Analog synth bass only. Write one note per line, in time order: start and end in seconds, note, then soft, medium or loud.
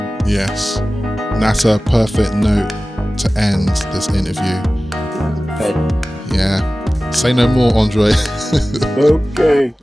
0.20 0.62 G#1 medium
0.76 1.18 G#1 medium
1.31 1.73 G#1 medium
1.86 2.28 G#2 medium
2.42 2.84 G#1 loud
2.98 3.40 G#1 medium
3.53 3.95 D#2 medium
4.09 4.51 D#3 medium
4.64 5.06 D#2 loud
5.20 5.62 D#2 medium
5.75 6.17 D#2 medium
6.31 6.73 D#3 medium
6.87 7.29 D#2 loud
7.42 7.84 G#1 medium
7.98 8.40 G#1 medium
8.53 8.95 G#2 medium
9.09 9.51 G#1 loud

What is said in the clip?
Yes. And that's a perfect note to end this interview. Alrighty. Yeah. Say no more, Andre. Okay.